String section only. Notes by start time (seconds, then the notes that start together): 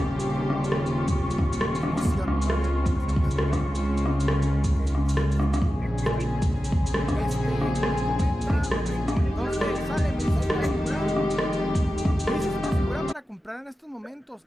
Already playing: C#3 C4 F4 G4
2.06 C#3
5.62 C#3 C4 G#4
9.17 D#3 G#3 G4
12.71 C#3 C4 F4